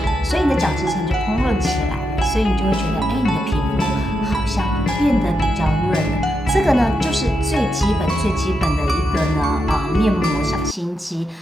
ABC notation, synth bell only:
X:1
M:4/4
L:1/16
Q:1/4=112
K:Dlyd
V:1 name="Synth bell"
a4 a2 g2 f4 f4 | g6 b2 a4 a4 | b4 g4 g6 f2 | g8 g2 b2 c'4 |
d'2 d'4 c'2 d'4 d'3 z |]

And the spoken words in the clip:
所以你的角质层就蓬润起来了，所以你就会觉得，哎，你的皮肤好像变得比较润了。这个呢，就是最基本、最基本的一个呢，呃，面膜小心机。